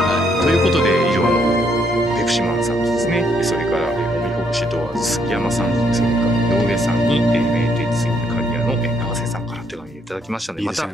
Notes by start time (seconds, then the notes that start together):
Already playing: F#1 F#2 A#3 A#4 F#5 A#5
0.00 A#3 E4 A#4 D#5 C6 D#6
0.20 E5
0.39 F1 F2 A3 F4 A4 C5
0.60 C4
0.79 A3 F4 G4 A4 C5 C6
1.02 F5
1.21 A#1 A#2 A#3 F4 C5 D5 F5 C6
1.44 D4
1.66 A#3 F4 A#4 D5
1.89 F5
2.10 A#1 A#2 A#3 A#4 F5 A#5
2.33 F5
2.56 D5
2.80 A#4
3.03 A#1 A#2 F3 G4
3.26 D4
3.50 A#4 D5
3.73 F5
3.96 A#1 A#2 F4 A#5
4.21 F5
4.46 D5
4.70 A#4
4.93 A#1 A#2 F3 A#3 D4 F4 A#4 D5 A#5
5.01 A#2 A#3
5.08 A#2 D4
5.14 A#2 F4
5.21 A#2 A#4
5.27 A#2 F5
5.33 A#2
5.39 A#2
5.46 A#2
5.52 A#2
5.59 A#2
5.65 A#2
5.72 A#2
5.78 A#2
5.84 A#2
5.90 A#2
5.97 A#2
6.03 A#2
6.10 A#2
6.17 A#2
6.24 A#2
6.30 A#2
6.36 A#2
6.43 A#2
6.50 A#2
6.57 A#2
6.64 A#2
6.70 A#2
6.76 A#2
6.83 A#2
6.90 A#2
6.96 A#2
7.03 A#2
7.09 A#2
7.16 A#2
7.23 A#2
7.30 A#2
7.36 A#2
7.43 A#2
7.49 A#2
7.56 A#2
7.62 A#2
7.68 A#2
7.75 A#2
7.82 A#2
7.89 A#2
7.95 A#2
8.02 A#2
8.09 A#2
8.16 A#2
8.23 A#2
8.30 A#2
8.36 A#2
8.42 A#2
8.49 A#2
8.56 A#2
8.63 A#2
8.69 A#2
8.76 A#2
8.82 A#2
8.88 A#2
8.95 A#2
9.02 A#2
9.08 A#2
9.14 A#2